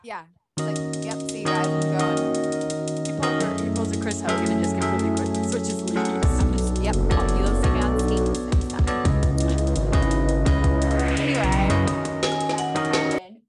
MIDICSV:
0, 0, Header, 1, 8, 480
1, 0, Start_track
1, 0, Tempo, 352941
1, 790, Time_signature, 4, 2, 24, 8
1, 17930, End_track
2, 0, Start_track
2, 0, Title_t, "Vibraphone"
2, 0, Program_c, 0, 11
2, 16630, Note_on_c, 0, 80, 106
2, 17108, Note_on_c, 0, 78, 94
2, 17125, Note_off_c, 0, 80, 0
2, 17556, Note_off_c, 0, 78, 0
2, 17586, Note_on_c, 0, 73, 85
2, 17930, Note_off_c, 0, 73, 0
2, 17930, End_track
3, 0, Start_track
3, 0, Title_t, "Tine electric piano"
3, 0, Program_c, 1, 4
3, 776, Note_on_c, 1, 51, 70
3, 785, Note_on_c, 1, 61, 64
3, 791, Note_on_c, 1, 66, 66
3, 800, Note_on_c, 1, 70, 65
3, 808, Note_on_c, 1, 75, 77
3, 1064, Control_c, 1, 64, 127
3, 1955, Note_off_c, 1, 51, 0
3, 1959, Note_off_c, 1, 61, 0
3, 1963, Note_off_c, 1, 66, 0
3, 1967, Note_off_c, 1, 70, 0
3, 1971, Note_off_c, 1, 75, 0
3, 1976, Note_on_c, 1, 51, 92
3, 1985, Note_on_c, 1, 61, 86
3, 1993, Note_on_c, 1, 66, 84
3, 2001, Note_on_c, 1, 70, 83
3, 2009, Note_on_c, 1, 75, 102
3, 2675, Note_off_c, 1, 51, 0
3, 2679, Note_off_c, 1, 61, 0
3, 2683, Note_off_c, 1, 66, 0
3, 2687, Note_off_c, 1, 70, 0
3, 2691, Note_off_c, 1, 75, 0
3, 2697, Note_on_c, 1, 51, 83
3, 2704, Note_on_c, 1, 61, 75
3, 2712, Note_on_c, 1, 66, 73
3, 2720, Note_on_c, 1, 70, 72
3, 2729, Note_on_c, 1, 75, 90
3, 4355, Note_off_c, 1, 51, 0
3, 4359, Note_off_c, 1, 61, 0
3, 4363, Note_off_c, 1, 66, 0
3, 4367, Note_off_c, 1, 70, 0
3, 4371, Note_off_c, 1, 75, 0
3, 4381, Note_on_c, 1, 51, 91
3, 4385, Note_on_c, 1, 61, 80
3, 4390, Note_on_c, 1, 66, 81
3, 4393, Note_on_c, 1, 70, 86
3, 4397, Note_on_c, 1, 75, 100
3, 4597, Note_off_c, 1, 51, 0
3, 4600, Note_off_c, 1, 61, 0
3, 4602, Note_off_c, 1, 66, 0
3, 4604, Note_off_c, 1, 70, 0
3, 4606, Note_off_c, 1, 75, 0
3, 4614, Note_on_c, 1, 54, 69
3, 4622, Note_on_c, 1, 61, 67
3, 4630, Note_on_c, 1, 68, 66
3, 4638, Note_on_c, 1, 69, 66
3, 4647, Note_on_c, 1, 76, 79
3, 4650, Control_c, 1, 64, 0
3, 4910, Control_c, 1, 64, 127
3, 5794, Note_off_c, 1, 54, 0
3, 5798, Note_off_c, 1, 61, 0
3, 5802, Note_off_c, 1, 68, 0
3, 5806, Note_off_c, 1, 69, 0
3, 5810, Note_off_c, 1, 76, 0
3, 5813, Note_on_c, 1, 54, 93
3, 5821, Note_on_c, 1, 61, 86
3, 5829, Note_on_c, 1, 68, 88
3, 5838, Note_on_c, 1, 69, 89
3, 5846, Note_on_c, 1, 76, 101
3, 6513, Note_off_c, 1, 54, 0
3, 6517, Note_off_c, 1, 61, 0
3, 6521, Note_off_c, 1, 68, 0
3, 6526, Note_off_c, 1, 69, 0
3, 6530, Note_off_c, 1, 76, 0
3, 6533, Note_on_c, 1, 54, 83
3, 6540, Note_on_c, 1, 61, 77
3, 6549, Note_on_c, 1, 68, 74
3, 6557, Note_on_c, 1, 69, 73
3, 6565, Note_on_c, 1, 76, 89
3, 8079, Note_off_c, 1, 54, 0
3, 8083, Note_off_c, 1, 61, 0
3, 8087, Note_off_c, 1, 68, 0
3, 8091, Note_off_c, 1, 69, 0
3, 8096, Note_off_c, 1, 76, 0
3, 8103, Note_on_c, 1, 54, 87
3, 8107, Note_on_c, 1, 61, 79
3, 8110, Note_on_c, 1, 68, 77
3, 8114, Note_on_c, 1, 69, 80
3, 8119, Note_on_c, 1, 78, 98
3, 8437, Note_off_c, 1, 54, 0
3, 8440, Note_off_c, 1, 61, 0
3, 8441, Note_off_c, 1, 68, 0
3, 8443, Note_off_c, 1, 69, 0
3, 8446, Note_off_c, 1, 78, 0
3, 8452, Note_on_c, 1, 59, 71
3, 8461, Note_on_c, 1, 66, 67
3, 8470, Note_on_c, 1, 69, 69
3, 8477, Note_on_c, 1, 73, 62
3, 8484, Note_on_c, 1, 74, 79
3, 8487, Control_c, 1, 64, 0
3, 8700, Control_c, 1, 64, 127
3, 9633, Note_off_c, 1, 59, 0
3, 9638, Note_off_c, 1, 66, 0
3, 9642, Note_off_c, 1, 69, 0
3, 9645, Note_off_c, 1, 73, 0
3, 9649, Note_off_c, 1, 74, 0
3, 9654, Note_on_c, 1, 59, 93
3, 9661, Note_on_c, 1, 66, 88
3, 9669, Note_on_c, 1, 69, 89
3, 9678, Note_on_c, 1, 73, 89
3, 9685, Note_on_c, 1, 74, 105
3, 10354, Note_off_c, 1, 59, 0
3, 10357, Note_off_c, 1, 66, 0
3, 10362, Note_off_c, 1, 69, 0
3, 10366, Note_off_c, 1, 73, 0
3, 10370, Note_off_c, 1, 74, 0
3, 10376, Note_on_c, 1, 59, 81
3, 10384, Note_on_c, 1, 66, 76
3, 10392, Note_on_c, 1, 69, 74
3, 10400, Note_on_c, 1, 73, 75
3, 10408, Note_on_c, 1, 74, 91
3, 12035, Note_off_c, 1, 59, 0
3, 12039, Note_off_c, 1, 66, 0
3, 12043, Note_off_c, 1, 69, 0
3, 12047, Note_off_c, 1, 73, 0
3, 12051, Note_off_c, 1, 74, 0
3, 12063, Note_on_c, 1, 59, 93
3, 12066, Note_on_c, 1, 66, 84
3, 12071, Note_on_c, 1, 69, 83
3, 12074, Note_on_c, 1, 73, 84
3, 12079, Note_on_c, 1, 74, 99
3, 12278, Note_off_c, 1, 59, 0
3, 12280, Note_off_c, 1, 66, 0
3, 12282, Note_off_c, 1, 69, 0
3, 12284, Note_off_c, 1, 73, 0
3, 12286, Note_off_c, 1, 74, 0
3, 12294, Note_on_c, 1, 49, 73
3, 12302, Note_on_c, 1, 61, 66
3, 12310, Note_on_c, 1, 64, 69
3, 12318, Note_on_c, 1, 71, 66
3, 12326, Note_on_c, 1, 75, 82
3, 12327, Control_c, 1, 64, 0
3, 12583, Control_c, 1, 64, 127
3, 13474, Note_off_c, 1, 49, 0
3, 13478, Note_off_c, 1, 61, 0
3, 13482, Note_off_c, 1, 64, 0
3, 13486, Note_off_c, 1, 71, 0
3, 13490, Note_off_c, 1, 75, 0
3, 13494, Note_on_c, 1, 49, 95
3, 13502, Note_on_c, 1, 61, 84
3, 13510, Note_on_c, 1, 64, 85
3, 13518, Note_on_c, 1, 71, 89
3, 13527, Note_on_c, 1, 75, 103
3, 14194, Note_off_c, 1, 49, 0
3, 14198, Note_off_c, 1, 61, 0
3, 14202, Note_off_c, 1, 64, 0
3, 14206, Note_off_c, 1, 71, 0
3, 14210, Note_off_c, 1, 75, 0
3, 14213, Note_on_c, 1, 49, 87
3, 14220, Note_on_c, 1, 61, 76
3, 14229, Note_on_c, 1, 64, 78
3, 14237, Note_on_c, 1, 71, 78
3, 14245, Note_on_c, 1, 75, 95
3, 15874, Note_off_c, 1, 49, 0
3, 15877, Note_off_c, 1, 61, 0
3, 15882, Note_off_c, 1, 64, 0
3, 15886, Note_off_c, 1, 71, 0
3, 15889, Note_off_c, 1, 75, 0
3, 15903, Note_on_c, 1, 49, 92
3, 15907, Note_on_c, 1, 61, 87
3, 15910, Note_on_c, 1, 64, 84
3, 15915, Note_on_c, 1, 71, 88
3, 15919, Note_on_c, 1, 75, 101
3, 16118, Note_off_c, 1, 49, 0
3, 16120, Note_off_c, 1, 61, 0
3, 16122, Note_off_c, 1, 64, 0
3, 16124, Note_off_c, 1, 71, 0
3, 16126, Note_off_c, 1, 75, 0
3, 16135, Note_on_c, 1, 51, 71
3, 16144, Note_on_c, 1, 61, 68
3, 16152, Note_on_c, 1, 66, 69
3, 16159, Note_on_c, 1, 70, 64
3, 16168, Note_on_c, 1, 75, 79
3, 16170, Control_c, 1, 64, 0
3, 16433, Control_c, 1, 64, 127
3, 17314, Note_off_c, 1, 51, 0
3, 17319, Note_off_c, 1, 61, 0
3, 17323, Note_off_c, 1, 66, 0
3, 17327, Note_off_c, 1, 70, 0
3, 17331, Note_off_c, 1, 75, 0
3, 17334, Note_on_c, 1, 51, 97
3, 17342, Note_on_c, 1, 61, 91
3, 17351, Note_on_c, 1, 66, 89
3, 17358, Note_on_c, 1, 70, 92
3, 17366, Note_on_c, 1, 75, 105
3, 17930, Note_off_c, 1, 51, 0
3, 17930, Note_off_c, 1, 61, 0
3, 17930, Note_off_c, 1, 66, 0
3, 17930, Note_off_c, 1, 70, 0
3, 17930, Note_off_c, 1, 75, 0
3, 17930, End_track
4, 0, Start_track
4, 0, Title_t, "Analog synth pad"
4, 0, Program_c, 2, 89
4, 794, Note_on_c, 2, 51, 75
4, 795, Note_on_c, 2, 58, 73
4, 795, Note_on_c, 2, 66, 90
4, 796, Note_on_c, 2, 61, 68
4, 4594, Note_off_c, 2, 51, 0
4, 4594, Note_off_c, 2, 58, 0
4, 4594, Note_off_c, 2, 66, 0
4, 4595, Note_off_c, 2, 61, 0
4, 4633, Note_on_c, 2, 57, 70
4, 4633, Note_on_c, 2, 64, 74
4, 4634, Note_on_c, 2, 42, 77
4, 4634, Note_on_c, 2, 80, 89
4, 8433, Note_off_c, 2, 64, 0
4, 8434, Note_off_c, 2, 42, 0
4, 8434, Note_off_c, 2, 57, 0
4, 8434, Note_off_c, 2, 80, 0
4, 8471, Note_on_c, 2, 62, 74
4, 8471, Note_on_c, 2, 69, 87
4, 12272, Note_off_c, 2, 69, 0
4, 12273, Note_off_c, 2, 62, 0
4, 12312, Note_on_c, 2, 64, 76
4, 12314, Note_on_c, 2, 71, 84
4, 12314, Note_on_c, 2, 75, 78
4, 16113, Note_off_c, 2, 64, 0
4, 16114, Note_off_c, 2, 71, 0
4, 16114, Note_off_c, 2, 75, 0
4, 16151, Note_on_c, 2, 51, 81
4, 16151, Note_on_c, 2, 61, 74
4, 16151, Note_on_c, 2, 66, 70
4, 16151, Note_on_c, 2, 70, 86
4, 17930, Note_off_c, 2, 51, 0
4, 17930, Note_off_c, 2, 61, 0
4, 17930, Note_off_c, 2, 66, 0
4, 17930, Note_off_c, 2, 70, 0
4, 17930, End_track
5, 0, Start_track
5, 0, Title_t, "Detuned saw bass"
5, 0, Program_c, 3, 39
5, 8469, Note_on_c, 3, 35, 92
5, 9411, Note_off_c, 3, 35, 0
5, 9430, Note_on_c, 3, 30, 98
5, 10372, Note_off_c, 3, 30, 0
5, 10389, Note_on_c, 3, 35, 94
5, 11331, Note_off_c, 3, 35, 0
5, 12310, Note_on_c, 3, 37, 99
5, 13252, Note_off_c, 3, 37, 0
5, 13269, Note_on_c, 3, 32, 91
5, 14211, Note_off_c, 3, 32, 0
5, 14229, Note_on_c, 3, 37, 94
5, 15171, Note_off_c, 3, 37, 0
5, 15553, Note_on_c, 3, 35, 99
5, 15892, Note_off_c, 3, 35, 0
5, 15910, Note_on_c, 3, 42, 94
5, 16127, Note_off_c, 3, 42, 0
5, 17930, End_track
6, 0, Start_track
6, 0, Title_t, "Noise sweep"
6, 0, Program_c, 4, 103
6, 14230, Note_on_c, 4, 60, 77
6, 16150, Note_off_c, 4, 60, 0
6, 17930, End_track
7, 0, Start_track
7, 0, Title_t, "Riser"
7, 0, Program_c, 5, 103
7, 16151, Note_on_c, 5, 60, 81
7, 17930, Note_off_c, 5, 60, 0
7, 17930, End_track
8, 0, Start_track
8, 0, Title_t, "Drums"
8, 790, Note_on_c, 9, 42, 93
8, 926, Note_off_c, 9, 42, 0
8, 1030, Note_on_c, 9, 42, 68
8, 1166, Note_off_c, 9, 42, 0
8, 1271, Note_on_c, 9, 42, 86
8, 1393, Note_off_c, 9, 42, 0
8, 1393, Note_on_c, 9, 42, 36
8, 1510, Note_off_c, 9, 42, 0
8, 1510, Note_on_c, 9, 42, 67
8, 1633, Note_off_c, 9, 42, 0
8, 1633, Note_on_c, 9, 42, 36
8, 1751, Note_off_c, 9, 42, 0
8, 1751, Note_on_c, 9, 42, 98
8, 1887, Note_off_c, 9, 42, 0
8, 1992, Note_on_c, 9, 42, 66
8, 2113, Note_off_c, 9, 42, 0
8, 2113, Note_on_c, 9, 42, 35
8, 2231, Note_off_c, 9, 42, 0
8, 2231, Note_on_c, 9, 42, 80
8, 2367, Note_off_c, 9, 42, 0
8, 2471, Note_on_c, 9, 42, 66
8, 2607, Note_off_c, 9, 42, 0
8, 2712, Note_on_c, 9, 42, 89
8, 2848, Note_off_c, 9, 42, 0
8, 2952, Note_on_c, 9, 42, 64
8, 3088, Note_off_c, 9, 42, 0
8, 3190, Note_on_c, 9, 42, 83
8, 3313, Note_off_c, 9, 42, 0
8, 3313, Note_on_c, 9, 42, 36
8, 3431, Note_off_c, 9, 42, 0
8, 3431, Note_on_c, 9, 42, 64
8, 3553, Note_off_c, 9, 42, 0
8, 3553, Note_on_c, 9, 42, 36
8, 3671, Note_off_c, 9, 42, 0
8, 3671, Note_on_c, 9, 42, 95
8, 3807, Note_off_c, 9, 42, 0
8, 3911, Note_on_c, 9, 42, 66
8, 4034, Note_off_c, 9, 42, 0
8, 4034, Note_on_c, 9, 42, 34
8, 4151, Note_off_c, 9, 42, 0
8, 4151, Note_on_c, 9, 42, 85
8, 4287, Note_off_c, 9, 42, 0
8, 4391, Note_on_c, 9, 42, 63
8, 4527, Note_off_c, 9, 42, 0
8, 4630, Note_on_c, 9, 42, 88
8, 4766, Note_off_c, 9, 42, 0
8, 4870, Note_on_c, 9, 42, 60
8, 5006, Note_off_c, 9, 42, 0
8, 5111, Note_on_c, 9, 42, 84
8, 5232, Note_off_c, 9, 42, 0
8, 5232, Note_on_c, 9, 42, 34
8, 5350, Note_off_c, 9, 42, 0
8, 5350, Note_on_c, 9, 42, 63
8, 5472, Note_off_c, 9, 42, 0
8, 5472, Note_on_c, 9, 42, 32
8, 5590, Note_off_c, 9, 42, 0
8, 5590, Note_on_c, 9, 42, 92
8, 5726, Note_off_c, 9, 42, 0
8, 5831, Note_on_c, 9, 42, 63
8, 5953, Note_off_c, 9, 42, 0
8, 5953, Note_on_c, 9, 42, 34
8, 6070, Note_off_c, 9, 42, 0
8, 6070, Note_on_c, 9, 42, 81
8, 6206, Note_off_c, 9, 42, 0
8, 6311, Note_on_c, 9, 42, 62
8, 6447, Note_off_c, 9, 42, 0
8, 6550, Note_on_c, 9, 42, 86
8, 6686, Note_off_c, 9, 42, 0
8, 6790, Note_on_c, 9, 42, 57
8, 6926, Note_off_c, 9, 42, 0
8, 7031, Note_on_c, 9, 42, 79
8, 7153, Note_off_c, 9, 42, 0
8, 7153, Note_on_c, 9, 42, 34
8, 7270, Note_off_c, 9, 42, 0
8, 7270, Note_on_c, 9, 42, 62
8, 7391, Note_off_c, 9, 42, 0
8, 7391, Note_on_c, 9, 42, 34
8, 7509, Note_off_c, 9, 42, 0
8, 7509, Note_on_c, 9, 42, 85
8, 7645, Note_off_c, 9, 42, 0
8, 7751, Note_on_c, 9, 42, 62
8, 7873, Note_off_c, 9, 42, 0
8, 7873, Note_on_c, 9, 42, 33
8, 7991, Note_off_c, 9, 42, 0
8, 7991, Note_on_c, 9, 42, 78
8, 8127, Note_off_c, 9, 42, 0
8, 8230, Note_on_c, 9, 42, 61
8, 8366, Note_off_c, 9, 42, 0
8, 8468, Note_on_c, 9, 36, 106
8, 8470, Note_on_c, 9, 42, 88
8, 8604, Note_off_c, 9, 36, 0
8, 8606, Note_off_c, 9, 42, 0
8, 8708, Note_on_c, 9, 36, 58
8, 8710, Note_on_c, 9, 42, 61
8, 8844, Note_off_c, 9, 36, 0
8, 8846, Note_off_c, 9, 42, 0
8, 8950, Note_on_c, 9, 42, 79
8, 9072, Note_off_c, 9, 42, 0
8, 9072, Note_on_c, 9, 42, 35
8, 9190, Note_off_c, 9, 42, 0
8, 9190, Note_on_c, 9, 42, 60
8, 9311, Note_off_c, 9, 42, 0
8, 9311, Note_on_c, 9, 42, 34
8, 9429, Note_off_c, 9, 42, 0
8, 9429, Note_on_c, 9, 42, 88
8, 9565, Note_off_c, 9, 42, 0
8, 9668, Note_on_c, 9, 36, 101
8, 9669, Note_on_c, 9, 42, 62
8, 9791, Note_off_c, 9, 42, 0
8, 9791, Note_on_c, 9, 42, 33
8, 9804, Note_off_c, 9, 36, 0
8, 9909, Note_off_c, 9, 42, 0
8, 9909, Note_on_c, 9, 42, 77
8, 10045, Note_off_c, 9, 42, 0
8, 10150, Note_on_c, 9, 42, 60
8, 10286, Note_off_c, 9, 42, 0
8, 10389, Note_on_c, 9, 36, 108
8, 10390, Note_on_c, 9, 42, 93
8, 10525, Note_off_c, 9, 36, 0
8, 10526, Note_off_c, 9, 42, 0
8, 10629, Note_on_c, 9, 42, 63
8, 10765, Note_off_c, 9, 42, 0
8, 10870, Note_on_c, 9, 42, 82
8, 10993, Note_off_c, 9, 42, 0
8, 10993, Note_on_c, 9, 42, 35
8, 11112, Note_off_c, 9, 42, 0
8, 11112, Note_on_c, 9, 42, 63
8, 11234, Note_off_c, 9, 42, 0
8, 11234, Note_on_c, 9, 42, 35
8, 11351, Note_off_c, 9, 42, 0
8, 11351, Note_on_c, 9, 42, 92
8, 11487, Note_off_c, 9, 42, 0
8, 11590, Note_on_c, 9, 36, 97
8, 11592, Note_on_c, 9, 42, 60
8, 11713, Note_off_c, 9, 42, 0
8, 11713, Note_on_c, 9, 42, 33
8, 11726, Note_off_c, 9, 36, 0
8, 11830, Note_off_c, 9, 42, 0
8, 11830, Note_on_c, 9, 42, 76
8, 11952, Note_on_c, 9, 36, 58
8, 11966, Note_off_c, 9, 42, 0
8, 12070, Note_on_c, 9, 42, 63
8, 12088, Note_off_c, 9, 36, 0
8, 12206, Note_off_c, 9, 42, 0
8, 12310, Note_on_c, 9, 36, 109
8, 12310, Note_on_c, 9, 42, 96
8, 12446, Note_off_c, 9, 36, 0
8, 12446, Note_off_c, 9, 42, 0
8, 12550, Note_on_c, 9, 36, 56
8, 12550, Note_on_c, 9, 42, 66
8, 12686, Note_off_c, 9, 36, 0
8, 12686, Note_off_c, 9, 42, 0
8, 12789, Note_on_c, 9, 42, 90
8, 12912, Note_off_c, 9, 42, 0
8, 12912, Note_on_c, 9, 42, 35
8, 13030, Note_off_c, 9, 42, 0
8, 13030, Note_on_c, 9, 42, 63
8, 13152, Note_off_c, 9, 42, 0
8, 13152, Note_on_c, 9, 42, 35
8, 13269, Note_off_c, 9, 42, 0
8, 13269, Note_on_c, 9, 42, 93
8, 13405, Note_off_c, 9, 42, 0
8, 13509, Note_on_c, 9, 36, 96
8, 13510, Note_on_c, 9, 42, 67
8, 13632, Note_off_c, 9, 42, 0
8, 13632, Note_on_c, 9, 42, 36
8, 13645, Note_off_c, 9, 36, 0
8, 13750, Note_off_c, 9, 42, 0
8, 13750, Note_on_c, 9, 42, 80
8, 13886, Note_off_c, 9, 42, 0
8, 13990, Note_on_c, 9, 42, 65
8, 14126, Note_off_c, 9, 42, 0
8, 14229, Note_on_c, 9, 36, 112
8, 14230, Note_on_c, 9, 42, 98
8, 14365, Note_off_c, 9, 36, 0
8, 14366, Note_off_c, 9, 42, 0
8, 14469, Note_on_c, 9, 36, 56
8, 14471, Note_on_c, 9, 42, 65
8, 14605, Note_off_c, 9, 36, 0
8, 14607, Note_off_c, 9, 42, 0
8, 14711, Note_on_c, 9, 42, 94
8, 14834, Note_off_c, 9, 42, 0
8, 14834, Note_on_c, 9, 42, 38
8, 14952, Note_off_c, 9, 42, 0
8, 14952, Note_on_c, 9, 42, 68
8, 15073, Note_off_c, 9, 42, 0
8, 15073, Note_on_c, 9, 42, 38
8, 15190, Note_off_c, 9, 42, 0
8, 15190, Note_on_c, 9, 42, 99
8, 15326, Note_off_c, 9, 42, 0
8, 15431, Note_on_c, 9, 42, 68
8, 15552, Note_off_c, 9, 42, 0
8, 15552, Note_on_c, 9, 42, 38
8, 15670, Note_off_c, 9, 42, 0
8, 15670, Note_on_c, 9, 42, 87
8, 15806, Note_off_c, 9, 42, 0
8, 15910, Note_on_c, 9, 42, 67
8, 16046, Note_off_c, 9, 42, 0
8, 16149, Note_on_c, 9, 36, 110
8, 16151, Note_on_c, 9, 42, 100
8, 16285, Note_off_c, 9, 36, 0
8, 16287, Note_off_c, 9, 42, 0
8, 16389, Note_on_c, 9, 42, 68
8, 16390, Note_on_c, 9, 36, 60
8, 16525, Note_off_c, 9, 42, 0
8, 16526, Note_off_c, 9, 36, 0
8, 16630, Note_on_c, 9, 38, 109
8, 16630, Note_on_c, 9, 42, 94
8, 16752, Note_off_c, 9, 42, 0
8, 16752, Note_on_c, 9, 37, 35
8, 16752, Note_on_c, 9, 42, 37
8, 16766, Note_off_c, 9, 38, 0
8, 16871, Note_off_c, 9, 42, 0
8, 16871, Note_on_c, 9, 42, 70
8, 16888, Note_off_c, 9, 37, 0
8, 16992, Note_off_c, 9, 42, 0
8, 16992, Note_on_c, 9, 38, 36
8, 16992, Note_on_c, 9, 42, 39
8, 17110, Note_off_c, 9, 42, 0
8, 17110, Note_on_c, 9, 42, 97
8, 17128, Note_off_c, 9, 38, 0
8, 17246, Note_off_c, 9, 42, 0
8, 17349, Note_on_c, 9, 36, 102
8, 17351, Note_on_c, 9, 42, 70
8, 17473, Note_off_c, 9, 42, 0
8, 17473, Note_on_c, 9, 42, 38
8, 17485, Note_off_c, 9, 36, 0
8, 17591, Note_off_c, 9, 42, 0
8, 17591, Note_on_c, 9, 38, 107
8, 17591, Note_on_c, 9, 42, 85
8, 17727, Note_off_c, 9, 38, 0
8, 17727, Note_off_c, 9, 42, 0
8, 17831, Note_on_c, 9, 42, 66
8, 17930, Note_off_c, 9, 42, 0
8, 17930, End_track
0, 0, End_of_file